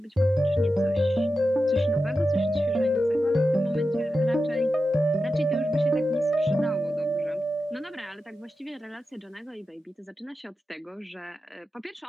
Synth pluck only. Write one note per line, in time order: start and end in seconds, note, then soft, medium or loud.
0.16 0.55 G2 loud
0.37 1.36 D3 medium
0.57 0.96 G2 medium
0.76 1.76 G3 medium
0.97 1.75 G2 medium
1.17 2.16 A#3 medium
1.56 2.55 D4 medium
1.76 2.14 G2 loud
1.96 2.95 D3 medium
2.16 2.54 G2 medium
2.35 3.35 G3 medium
2.55 3.35 G2 medium
2.75 3.35 A#3 medium
3.15 3.35 D4 medium
3.35 3.74 D#3 medium
3.55 4.54 G3 medium
3.75 4.13 D#3 medium
3.94 4.94 A#3 medium
4.15 4.93 D#3 medium
4.34 5.33 D#4 medium
4.74 5.73 D#5 medium
4.94 5.32 D#3 medium
5.14 6.13 G3 medium
5.33 5.72 D#3 medium
5.53 6.53 A#3 medium
5.73 6.53 D#3 medium
5.92 6.52 D#4 medium
6.33 6.53 D#5 medium
6.47 10.90 D3 medium
6.47 10.94 G3 medium
6.55 10.98 A#3 medium
6.59 11.02 D4 medium